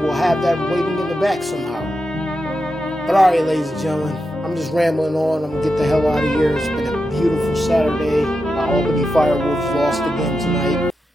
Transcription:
Already playing: grand piano D#2 D#3 D4 D#4 G4
0.01 grand piano A#2, viola G4
0.29 grand piano D#3
0.57 grand piano D4
0.86 grand piano D#4
1.18 grand piano G4
1.31 viola F4
1.49 grand piano D4
1.79 grand piano C2, viola D#4
2.14 grand piano D#3
2.45 grand piano C4
2.77 grand piano D#4
3.09 grand piano G4
3.40 grand piano C4
3.72 grand piano G2
4.02 grand piano D#3
4.32 grand piano C4
4.62 grand piano D#4
4.93 grand piano G4
5.21 grand piano C4
5.50 grand piano G1, viola A4
5.79 grand piano D2
6.07 grand piano A#3
6.16 viola C5
6.35 grand piano G4, viola A#4
6.56 viola C5
6.61 grand piano A#3
6.73 viola A#4
6.87 grand piano G3
6.94 viola G4
7.13 grand piano G1, viola A4
7.41 grand piano D2
7.65 grand piano A#3
7.88 viola G4, grand piano G4
8.08 viola A4
8.16 grand piano A#3
8.24 viola G4
8.41 grand piano G3
8.46 viola E4
8.66 grand piano A#1, viola F4
8.85 viola A4
8.93 grand piano F2
9.03 viola G4
9.18 grand piano C4
9.22 viola F4
9.40 viola E4, grand piano F4
9.68 grand piano C4
9.92 grand piano A3
10.16 grand piano A#1, viola F4
10.43 grand piano F2
10.71 grand piano C4

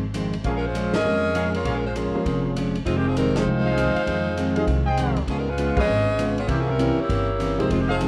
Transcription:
Already playing: upright bass G#1
0.14 hollow-body jazz guitar F2 D#3 G#3 C4, hi-hat pedal, ride
0.33 ride
0.44 upright bass A#1, hollow-body jazz guitar A#2 F3 G#3 C#4, saxophone section F3 A#3 C#4 G#4, trumpet section G#4 A#4 C#5 F5, kick, ride
0.57 saxophone section G#3 C#4 F4 A#4
0.67 saxophone section G#3 C#4 F4 C5
0.74 hollow-body jazz guitar A#2 F3 G#3 C#4, hi-hat pedal, ride
0.93 upright bass G#1, saxophone section C#4 G#4 A#4 D#5, snare, ride
1.04 upright bass F2, hollow-body jazz guitar A#2 F3 G#3 C#4, grand piano F3 G#3 A#3 C#4 G#4
1.34 hollow-body jazz guitar A#2 F3 G#3 C#4, trumpet section G#4 A#4 C#5 F5, hi-hat pedal, ride
1.54 saxophone section A#3 F4 G#4 C#5, ride
1.65 upright bass A#1, hollow-body jazz guitar A#2 F3 G#3 C#4, trumpet section G#4 A#4 C#5 F5, kick, ride
1.75 saxophone section G#3 C#4 F4 A#4
1.85 saxophone section G#3 C#4 F4 C5
1.95 hollow-body jazz guitar A#2 F3 G#3 C#4, saxophone section A#3 F4 G#4 C#5, hi-hat pedal, ride
2.13 grand piano F3 G#3 A#3 C#4 G#4, muted upright bass stroke
2.25 upright bass F1, hollow-body jazz guitar A#2 F3 G#3 C#4, kick, ride
2.56 hollow-body jazz guitar A#2 F3 G#3 C#4, hi-hat pedal, ride
2.75 ride
2.86 upright bass F1, hollow-body jazz guitar F2 D#3 G#3 C4, saxophone section G#3 C4 D#4 F4, kick, ride
2.97 saxophone section D#3 G#3 C4 G4
3.07 saxophone section F3 C4 D#4 G#4
3.16 hollow-body jazz guitar F2 D#3 G#3 C4, saxophone section G3 C4 D#4 A#4, hi-hat pedal, ride
3.35 grand piano F3 G#3 C4 D#4 G#4, saxophone section G#3 D#4 F4 C5, snare, ride
3.45 upright bass C2, hollow-body jazz guitar F2 D#3 G#3
3.49 hollow-body jazz guitar C4
3.65 trumpet section G#4 C5 D#5 F5
3.77 hollow-body jazz guitar F2 D#3 G#3 C4, hi-hat pedal, ride
3.95 trumpet section G#4 C5 D#5 F5, ride
4.06 upright bass F2, hollow-body jazz guitar F2 D#3 G#3, kick, ride
4.11 hollow-body jazz guitar C4
4.37 hollow-body jazz guitar F2 D#3 G#3 C4, hi-hat pedal, ride
4.55 grand piano F3 G#3 C4 D#4 G#4, trumpet section G#4 C5 D#5 F5, ride
4.67 upright bass C2, hollow-body jazz guitar F2 D#3 G#3, kick, ride
4.72 hollow-body jazz guitar C4
4.85 trumpet section G#4 C5 D#5 G5
4.97 hollow-body jazz guitar F2 D#3 G#3 C4, hi-hat pedal, ride
5.16 upright bass D2, ride
5.27 upright bass C#2, hollow-body jazz guitar C#3 G#3 B3 F4, saxophone section F3 B3 C#4 G#4, kick, ride
5.39 saxophone section G3 B3 D#4 A#4
5.49 saxophone section G#3 C#4 F4 B4
5.58 hollow-body jazz guitar C#3 G#3 B3 F4, hi-hat pedal, ride
5.76 grand piano F3 G#3 B3 C#4 G#4, saxophone section C#4 G#4 B4 D#5, trumpet section G#4 B4 C#5 F5, kick, crash
5.87 upright bass G#1, hollow-body jazz guitar C#3 G#3 B3 F4
6.18 hollow-body jazz guitar C#3 G#3 B3 F4, hi-hat pedal, ride
6.38 saxophone section B3 F4 G#4 C#5, ride
6.47 upright bass C2, hollow-body jazz guitar C3 E3 A#3 C#4, saxophone section E3 A#3 C#4 G4, trumpet section C4 A#4 C#5 E5, kick, ride
6.60 saxophone section F3 A#3 C#4 G#4
6.70 saxophone section G3 C#4 E4 A#4
6.78 hollow-body jazz guitar C3 E3 A#3 C#4, grand piano E3 A#3 C4 C#4 G4, hi-hat pedal, ride
7.00 saxophone section A#3 E4 G4 C#5
7.09 upright bass G1, hollow-body jazz guitar C3 E3 A#3 C#4, kick, ride
7.39 hollow-body jazz guitar C3 E3 A#3 C#4, hi-hat pedal, ride
7.58 upright bass C2, grand piano F3 G#3 C4 D#4 G#4, saxophone section A#3 E4 G4 C5, ride
7.69 upright bass F1, hollow-body jazz guitar F2 D#3 G#3 C4, saxophone section G#3 C4 D#4 F4, kick, ride
7.81 saxophone section D#3 G#3 C4 G4
7.88 saxophone section F3 C4 D#4 G#4, trumpet section G#4 C5 D#5 F5
8.00 hollow-body jazz guitar F2 D#3 G#3 C4, grand piano F3 G#3 C4 D#4 G#4, hi-hat pedal, ride

